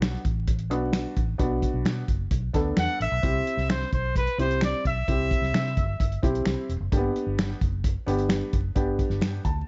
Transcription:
Already playing: B1 B3 D4 F#4
0.02 finger snap, snare, closed hi-hat
0.14 snare
0.24 A1, kick, closed hi-hat
0.48 kick, closed hi-hat
0.59 closed hi-hat
0.70 B1 B3 D4 F#4, closed hi-hat
0.93 finger snap, snare, closed hi-hat
1.17 A1, kick, closed hi-hat
1.38 B1 B3 D4 F#4, kick, closed hi-hat
1.62 kick, closed hi-hat
1.74 B1
1.85 B2, finger snap, snare, closed hi-hat
2.08 F#1, kick, closed hi-hat
2.31 B1, kick, closed hi-hat
2.53 D2 B3 D4 A4, kick, snare, closed hi-hat
2.77 E2 F#5, finger snap, snare, closed hi-hat
3.00 A1 E5, closed hi-hat
3.12 B1
3.22 C2 C4 E4 G4, kick, closed hi-hat
3.47 closed hi-hat
3.57 C2, snare
3.70 C5, finger snap, snare, closed hi-hat
3.81 snare
3.93 B1 C5, kick, closed hi-hat
4.16 B4, kick, closed hi-hat
4.27 closed hi-hat
4.38 C2 C4 E4 G4 C5, closed hi-hat
4.51 closed hi-hat
4.61 D5, finger snap, snare, closed hi-hat
4.85 B1 E5, kick, closed hi-hat
5.08 C2 C4 E4 G4, kick, closed hi-hat
5.31 kick, closed hi-hat
5.42 C2, snare
5.53 C3, finger snap, snare, closed hi-hat
5.66 snare
5.77 G1, kick, closed hi-hat
6.00 G1, kick, closed hi-hat
6.12 closed hi-hat
6.23 B1 C4 E4 G4, kick, closed hi-hat
6.35 closed hi-hat
6.45 C2, finger snap, snare, closed hi-hat
6.69 E1, closed hi-hat
6.80 F#1
6.92 G1 A#3 D4 G4, kick, closed hi-hat
6.97 B3
7.16 closed hi-hat
7.26 G1
7.39 finger snap, snare, closed hi-hat
7.51 snare
7.61 F#1, kick, closed hi-hat
7.84 kick, closed hi-hat
8.06 G1 B3 D4 G4, closed hi-hat
8.18 closed hi-hat
8.29 finger snap, snare, closed hi-hat
8.53 F#1, kick, closed hi-hat
8.75 G1 B3 D4 G4, kick, closed hi-hat
8.99 kick, closed hi-hat
9.10 G1, snare
9.21 G2, finger snap, snare, closed hi-hat
9.45 D2 A5, kick, closed hi-hat

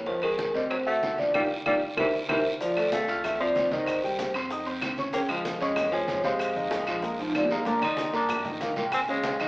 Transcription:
Already playing: F2
0.06 D#3 F3 F4 C5, high bongo, high conga, high timbale, long guiro
0.22 D#3 G#3 G#4 A#4, high bongo, high conga, high timbale, claves
0.38 high bongo, high conga, short guiro
0.54 D2 G3 C4 C5 D#5, high bongo, high timbale, short guiro
0.70 F#3 C5, high bongo, high conga, high timbale, long guiro, claves
0.86 A3 F#4 E5 F#5, high conga
1.02 G1, high bongo, low bongo, high conga, high timbale, short guiro
1.18 F3 D4 D5, high bongo, high conga, high timbale, short guiro
1.34 G1 G3 F4 G4 A#4 D5 F5 G5, low bongo, high conga, high timbale, long guiro, claves
1.66 G1 G3 F4 G4 A#4 D5 F5 G5, low bongo, high conga, high timbale, claves
1.97 C2 E3 G4 A#4 C5 E5, low bongo, high conga, high timbale, long guiro, claves
2.28 C2 E3 G4 A#4 C5 E5, low bongo, high conga, high timbale, long guiro, claves
2.60 F3 F4 D5 F5, high bongo, high conga, high timbale, long guiro, maracas
2.76 A3 A4 A5, high bongo, high conga, high timbale, claves, maracas
2.92 A3 F5, high bongo, high conga, short guiro, maracas
3.07 C2 F4 F5 F6, high bongo, high timbale, short guiro, maracas
3.24 A3 E5, high bongo, high conga, low conga, high timbale, long guiro, claves, maracas
3.39 F3 C4 C5 D5 C6, high conga, maracas
3.55 C2, high bongo, low bongo, high conga, high timbale, short guiro, maracas
3.71 D#3 D#4 C5 D#5, high bongo, high conga, high timbale, short guiro, maracas
3.86 high bongo, high conga, high timbale, long guiro, claves, maracas
4.03 G3 G4 G5, high bongo, high conga, maracas
4.19 high bongo, high conga, high timbale, short guiro, maracas
4.34 F2 C4 C5 C6, high bongo, high conga, high timbale, short guiro, claves, maracas
4.50 D#4 D#5 D#6, high bongo, high conga, long guiro, maracas
4.66 C4 C5 C6, high conga, high timbale, maracas
4.81 A#1, high bongo, low bongo, high conga, high timbale, short guiro, claves, maracas
4.98 C#4 C#5 C#6, high bongo, high conga, short guiro, maracas
5.13 C#3 A#3 C#4 C#5 G5, high bongo, high conga, high timbale, long guiro, maracas
5.28 F3 G#3 F4 F5, high bongo, high conga, high timbale, claves, maracas
5.45 high bongo, high conga, short guiro, maracas
5.61 F2 G#3 C#4 C#5 D#5 C#6, high bongo, high timbale, short guiro, maracas
5.76 high bongo, high conga, low conga, high timbale, long guiro, claves, maracas
5.91 F3 G#3 G#4 C#5 G#5, high conga, low conga, maracas
6.08 F2, high bongo, low bongo, high conga, high timbale, short guiro, maracas
6.23 C3 G#3 C4 C5 F5, high bongo, high conga, high timbale, short guiro, maracas
6.39 high bongo, high conga, high timbale, long guiro, claves, maracas
6.55 D#3 D#4 D#5, high bongo, high conga, maracas
6.71 high bongo, high conga, high timbale, short guiro, maracas
6.87 A#1 F3 F4 F5, high bongo, high conga, high timbale, short guiro, claves, maracas
7.02 A#3 A#4 A#5, high bongo, high conga, long guiro, maracas
7.19 F3 F4 F5, high conga, high timbale, maracas
7.30 high timbale
7.35 D#2 F3 D5, high bongo, low bongo, high conga, short guiro, claves, maracas
7.40 low timbale
7.50 G#3 A#3 A#4 F5 A#5, high bongo, high conga, low timbale, short guiro, maracas
7.65 A#2 A#3 D4 A#4 A#5, high bongo, high conga, high timbale, long guiro, maracas
7.81 D#3 D#4 D5 C6, high bongo, high conga, high timbale, claves, maracas
7.97 high bongo, high conga, short guiro, maracas
8.13 G2 A#3 D4 A#4 A#5, high bongo, high timbale, short guiro, maracas
8.29 high bongo, high conga, low conga, high timbale, long guiro, claves, maracas
8.45 D#3 D#4 D#5, high conga, low conga, maracas
8.61 A#1 A#3 F5, high bongo, low bongo, high conga, high timbale, short guiro, maracas
8.76 A#2 A#3 A#4 G5, high bongo, high conga, high timbale, short guiro, maracas
8.92 C4 G#5, high bongo, high conga, high timbale, long guiro, claves, maracas
9.08 C#3 G#3 C#4 C#5 F5, high bongo, high conga, maracas
9.23 high bongo, high conga, high timbale, short guiro, maracas
9.40 D#2 D#3 D#4 D#5, high bongo, high conga, high timbale, short guiro, claves, maracas

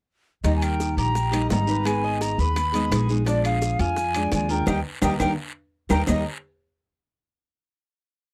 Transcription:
0.43 D#2 D#3 G3 A#3 D#4 G4 D#5, high bongo, high timbale, long guiro, maracas
0.56 G#5
0.62 A#4 G5, high timbale, claves, maracas
0.80 high bongo, short guiro, maracas
0.97 A#1 G4 A#5, high timbale, short guiro, maracas
1.15 muted nylon-string guitar stroke, high bongo, long guiro, maracas
1.31 G3 A#3 D#4 G4 D#5, high timbale, claves, maracas
1.49 G#1 G3 A#3 D#4 G4 A#5, high bongo, low bongo, high timbale, low timbale, short guiro, maracas
1.66 G3 A#3 D#4 G4 B4, short guiro, maracas
1.83 D#3 G#3 B3 D#4 G#4 G#5, high bongo, high timbale, long guiro, claves, maracas
2.04 D#5
2.21 A#5, high bongo, high timbale, short guiro, maracas
2.38 D#2 B4 B5, high bongo, short guiro, maracas
2.56 muted nylon-string guitar stroke, high bongo, high timbale, long guiro, claves, maracas
2.72 G#3 B3 D#4 G#4, high bongo, high timbale, maracas
2.91 A#1 G#3 B3 D#4 G#4, high bongo, low bongo, high timbale, short guiro, claves, maracas
3.08 G#3 B3 D#4 G#4, high bongo, short guiro, maracas
3.25 F3 G#3 D4 F4 D5, high bongo, high timbale, long guiro, maracas
3.44 G#4 F5, high timbale, claves, maracas
3.62 high bongo, short guiro, maracas
3.79 F2 F4 G#5, high timbale, short guiro, maracas
3.96 muted nylon-string guitar stroke, high bongo, long guiro, maracas
4.14 G#3 D4 F4 D5, high timbale, claves, maracas
4.32 D#2 F3 G#3 D4 F4 G#5, high bongo, low bongo, high timbale, short guiro, maracas
4.49 G#3 D4 F4 A#4 G5, short guiro, maracas
4.66 D#2 G3 A#3 D#4 G4 A#4 G5, low bongo, high timbale, long guiro, claves, maracas
5.02 D#2 G3 A#3 D#4 G4 A#4 G5, low bongo, high timbale, claves, maracas
5.19 D#2 G3 A#3 D#4 G4 A#4 G5, low bongo, high timbale, long guiro, claves, maracas
5.89 D#2 G3 A#3 D#4 G4 A#4 G5, low bongo, high timbale, long guiro, claves, maracas
6.07 D#2 D#3 G3 A#3 D#4 G4 A#4 D#5, low bongo, low timbale, long guiro, claves, maracas

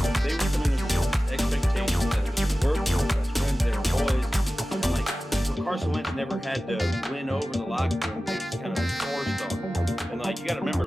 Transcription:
Already playing: D3 A#3 A4
0.04 F3 A#3 G4 D5, closed hi-hat, shaker
0.16 F2 G4, kick, cross-stick, clap, closed hi-hat, ride, shaker
0.28 A#3 G4, shaker
0.40 G1 G3, clap, open hi-hat, ride, shaker
0.53 snare, closed hi-hat, shaker
0.65 A#2, kick, cross-stick, closed hi-hat, ride, shaker
0.78 G3, shaker
0.89 G1 F2 A#3 G4 D5, open hi-hat, ride, shaker
1.02 F3, cross-stick, closed hi-hat, shaker
1.14 kick, clap, closed hi-hat, ride, shaker
1.27 shaker
1.39 G1 G2 A#3 G4 D5, cross-stick, snare, open hi-hat, ride, shaker
1.51 closed hi-hat, shaker
1.63 G2 A#3 G4 D5, kick, closed hi-hat, ride, shaker
1.76 G3, cross-stick, shaker
1.88 G1 F2, snare, open hi-hat, ride, shaker
2.00 F3 A#3 G4 D5, closed hi-hat, shaker
2.12 F2, kick, cross-stick, clap, closed hi-hat, ride, shaker
2.25 A#3, shaker
2.37 G1 G3, open hi-hat, ride, shaker
2.50 snare, closed hi-hat, shaker
2.62 A#2, kick, cross-stick, closed hi-hat, ride, shaker
2.74 G3 A#3 G4 D5, shaker
2.86 G1 F2, open hi-hat, ride, shaker
2.99 F3 A#3 G4 D5, cross-stick, closed hi-hat, shaker
3.11 kick, clap, closed hi-hat, ride, shaker
3.24 shaker
3.35 G1 G2, cross-stick, snare, open hi-hat, ride, shaker
3.48 closed hi-hat, shaker
3.60 G2 A#3 G4 D5, kick, closed hi-hat, ride, shaker
3.73 G3, cross-stick, shaker
3.85 G1 F2, snare, open hi-hat, ride, shaker
3.97 F3 A#3 G4 D5, closed hi-hat, shaker
4.09 F2, kick, cross-stick, clap, closed hi-hat, ride, shaker
4.22 A#3, shaker
4.34 G1 G3, kick, clap, open hi-hat, ride, shaker
4.47 snare, closed hi-hat, shaker
4.58 A#2, cross-stick, closed hi-hat, ride, shaker
4.71 G3, snare, shaker
4.83 G1 F2 A#3 G4 D5, open hi-hat, ride, shaker
4.96 F3, cross-stick, closed hi-hat, shaker
5.07 clap, closed hi-hat, ride, shaker
5.21 shaker
5.32 G1 G2 A#3 G4 D5, cross-stick, snare, open hi-hat, ride, shaker
5.45 closed hi-hat, shaker
5.57 G2 D3 A#3 G4 D5, closed hi-hat
5.70 G3
5.81 F2, closed hi-hat
5.94 F3 A#3 G4 D5, closed hi-hat
6.06 F2, clap, closed hi-hat
6.19 A#3
6.30 G3, closed hi-hat
6.43 closed hi-hat
6.55 A#2, closed hi-hat
6.68 G3 A#3 G4 D5
6.80 F2 F4, closed hi-hat
6.92 F3 A#3 F4 G4 D5, closed hi-hat
7.04 clap, closed hi-hat
7.29 G2
7.42 closed hi-hat
7.53 G2 A#3 G4 D5, closed hi-hat
7.66 G3
7.78 F2, closed hi-hat
7.91 F3 A#3 G4 D5, closed hi-hat
8.03 F2, clap, closed hi-hat
8.16 A#3
8.27 G3 F4, closed hi-hat
8.40 F4, closed hi-hat
8.52 A#2, closed hi-hat
8.65 G3
8.76 F2 A#3 C4 G4 D5, closed hi-hat
8.89 F3, closed hi-hat
9.01 clap, closed hi-hat
9.26 G2 A#3 G4 D5
9.38 closed hi-hat
9.50 G2 A#3 F4 G4 D5, closed hi-hat
9.63 G3
9.75 F2, closed hi-hat
9.87 F3 A#3 G4 D5, closed hi-hat
9.99 F2, clap, closed hi-hat
10.12 A#3
10.24 G3, closed hi-hat
10.37 closed hi-hat
10.49 A#2, closed hi-hat
10.61 G3 A#3 G4 D5
10.73 F2, closed hi-hat

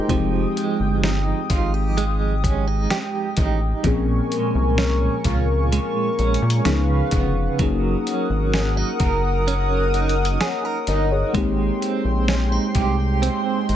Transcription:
Already playing: G#3 C4 D#4 F4 G4 G#4 A#4 C5 G5
0.08 F1 F3 G#3 C4 D#4 G4 D#6, kick, closed hi-hat
0.57 G#3, closed hi-hat
0.80 G1
1.04 D#4, snare
1.50 G#1 F4, kick, closed hi-hat
1.74 G4
1.97 G#3, closed hi-hat
2.44 C#4, kick, closed hi-hat
2.67 D#4
2.90 G4, snare, closed hi-hat
3.37 A1 D#4, kick, closed hi-hat
3.83 A#1 A#2 F3 A#3 C4 C#4 G#4 A#4 G#5 C#6, kick, closed hi-hat
4.32 G#3, closed hi-hat
4.55 C2
4.78 C#4, snare
5.24 C#2 F4, kick, closed hi-hat
5.72 G#3, closed hi-hat
6.19 A#1 C#4, closed hi-hat
6.34 closed hi-hat
6.42 A#2
6.50 closed hi-hat
6.65 C#2 C#3 F3 B3 C#4 D#4 G#4 B4 F5, snare, closed hi-hat
7.11 F1 B3, kick, closed hi-hat
7.59 F#1 F#3 A#3 C#4 D#4 G#4 A#4 F#5 D#6, kick, closed hi-hat
8.06 C#4, closed hi-hat
8.30 G#1
8.54 C#4, snare
8.77 D#4
9.00 F#1 A#4, kick, closed hi-hat
9.48 C#4, closed hi-hat
9.94 D#4, closed hi-hat
10.09 closed hi-hat
10.25 closed hi-hat
10.41 G#4 C#5 F#5, snare, closed hi-hat
10.65 A#4
10.87 G1 D#4 A#4 D#5, closed hi-hat
11.11 G#4 C#5
11.33 G#1 G#3 A#3 C4 D#4 G5 C6, kick, closed hi-hat
11.37 G4
11.81 C4, closed hi-hat
12.05 A#1
12.28 C#4, snare
12.52 D#4
12.75 C2 G4, kick, closed hi-hat
13.22 C4, closed hi-hat
13.69 G#1 D#4, closed hi-hat

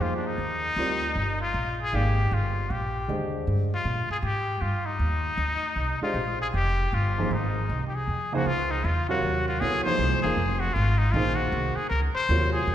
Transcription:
Already playing: F3 A#3 D#4 G#4 C5
0.00 F2 F4
0.17 D4
0.27 D#4
0.38 D#2
0.76 D2 G3 C4 F4 A#4 D5
1.16 G1
1.42 F4
1.54 A#1
1.82 G#4
1.92 G#1 A#3 D#4 G4 G#4 D5 F5
2.31 G1 F4
2.70 A#1 G4
3.08 D#2 D3 G#3 G4 C5 D#5
3.47 G2
3.74 F4
3.85 A#2
4.10 G#4, muted upright bass stroke
4.23 G#2 G4
4.61 G2 F4
4.86 D#4
4.99 D#2
5.37 D2
5.76 C2
6.02 G#3 D4 F4 G4 C5 D#5, muted upright bass stroke
6.14 A#1
6.42 G#4
6.54 F1 G4
6.93 G1 F4
7.18 F3 A#3 D#4 G#4 C5
7.31 G#1 D#4
7.69 C2
7.87 G4
7.95 G#4
8.08 F2
8.32 C#2 F3 A#3 D#4 F#4 G#4 C5
8.46 C#2 F4
8.71 D#4
8.84 E2 F4
9.09 C3 F#3 F#4 A#4 C#5 F5
9.22 D#2
9.48 F4
9.60 C#2 F#3 B3 E4 G#4 A4 C#5
9.84 F3 A#3 D#4 G#4 C5, muted upright bass stroke
9.99 C2
10.12 G#1
10.22 F1 F3 A#3 D#4 G#4 A#4
10.37 F1
10.60 F#4
10.74 G#1 F4
10.98 D#4
11.12 A#1 D#3 A#3 D#4 F4 G#4
11.16 C5
11.36 F#4
11.52 C2
11.76 G#4, muted upright bass stroke
11.90 C#2 A#4
12.15 C5, muted upright bass stroke
12.29 D#2 C3 F#3 F4 A#4 C#5
12.53 G#4
12.67 F2

